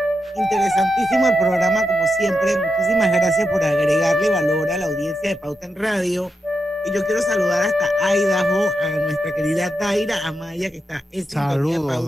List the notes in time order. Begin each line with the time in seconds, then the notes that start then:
Already playing: D5
0.37 G5
0.54 G5 A5
0.71 F#5 G5
1.12 E5
1.51 F#5
1.55 E5
1.87 E5
2.24 E5
2.29 C#5
2.64 E5
3.46 D5
6.44 D5